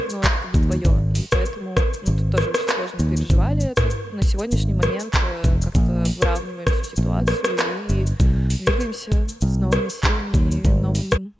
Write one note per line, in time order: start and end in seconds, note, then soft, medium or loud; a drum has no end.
0.10 shaker medium
0.23 kick medium
0.23 clap medium
0.23 shaker medium
0.54 0.77 D#2 medium
0.54 kick loud
0.54 shaker medium
0.72 shaker medium
0.85 1.19 G#1 loud
0.85 kick loud
0.85 shaker medium
1.15 open hi-hat medium
1.15 shaker medium
1.32 kick medium
1.32 cross-stick loud
1.32 shaker medium
1.45 shaker medium
1.77 kick medium
1.77 cross-stick loud
1.77 shaker medium
1.93 shaker medium
2.06 2.42 G#1 loud
2.06 shaker medium
2.37 cross-stick medium
2.37 shaker medium
2.54 cross-stick loud
2.54 shaker medium
2.68 cross-stick medium
2.68 clap medium
2.68 shaker medium
2.99 3.22 D#2 medium
2.99 shaker medium
3.17 shaker medium
3.30 3.64 G#1 loud
3.30 kick loud
3.30 shaker medium
3.60 shaker medium
3.76 kick medium
3.76 cross-stick loud
3.76 mid tom loud
3.76 shaker medium
3.90 shaker medium
4.22 kick loud
4.22 shaker medium
4.39 shaker medium
4.51 4.87 G#1 loud
4.51 shaker medium
4.82 cross-stick loud
4.82 shaker medium
5.00 shaker medium
5.13 kick medium
5.13 clap medium
5.13 shaker medium
5.44 5.66 F1 medium
5.44 kick loud
5.44 shaker medium
5.62 shaker medium
5.75 6.09 A#1 loud
5.75 kick loud
5.75 shaker medium
6.05 open hi-hat medium
6.05 shaker medium
6.22 kick medium
6.22 cross-stick loud
6.22 shaker medium
6.35 shaker medium
6.67 kick medium
6.67 cross-stick medium
6.67 shaker medium
6.84 shaker medium
6.96 7.32 A#1 loud
6.96 shaker medium
7.27 cross-stick medium
7.27 shaker medium
7.44 cross-stick loud
7.44 shaker medium
7.58 cross-stick medium
7.58 clap medium
7.58 shaker medium
7.89 8.11 G1 medium
7.89 shaker medium
8.07 shaker medium
8.20 8.54 C2 loud
8.20 kick loud
8.20 shaker medium
8.50 open hi-hat medium
8.50 shaker medium
8.66 kick medium
8.66 cross-stick loud
8.66 shaker medium
8.80 shaker medium
9.12 kick medium
9.12 shaker medium
9.29 shaker medium
9.41 9.77 C2 loud
9.41 shaker medium
9.72 cross-stick loud
9.72 shaker medium
9.90 shaker medium
10.03 kick medium
10.03 clap medium
10.03 shaker medium
10.34 10.56 D#2 medium
10.34 kick loud
10.34 shaker medium
10.51 shaker medium
10.65 10.99 G#1 loud
10.65 kick loud
10.65 shaker medium
10.95 open hi-hat medium
10.95 shaker medium
11.11 kick medium
11.11 cross-stick loud
11.11 shaker medium